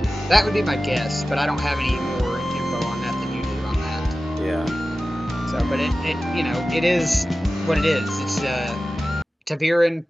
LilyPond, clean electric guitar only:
\new Staff \with { instrumentName = "Clean electric guitar" } { \time 6/8 \key f \lydian \tempo 4. = 65 <g a d' g'>2. | <f g c' g'>2. | <ees bes ees' g'>2. | <e b d' g'>2. |
<g a d' g'>2. | }